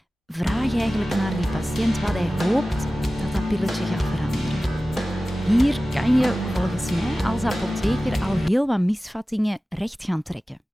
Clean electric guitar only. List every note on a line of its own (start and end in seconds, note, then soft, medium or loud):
0.46 1.10 D2 medium
1.11 1.43 G2 loud
1.44 2.05 D2 medium
2.06 2.38 F#2 medium
2.40 2.69 A2 loud
2.70 3.33 D2 loud
3.35 3.98 A2 loud
4.00 4.63 D2 loud
4.63 4.94 D#2 medium
4.97 5.59 F#2 loud
5.61 6.23 D2 loud
6.23 6.54 G2 loud
6.55 7.18 D2 loud
7.19 7.50 F#2 medium
7.51 7.82 A2 loud
7.82 8.45 D2 loud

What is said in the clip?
vraag eigenlijk naar die patiënt wat hij hoopt dat dat pilletje gaat veranderen. Hier kan je volgens mij als apotheker al heel wat misvattingen recht gaan trekken.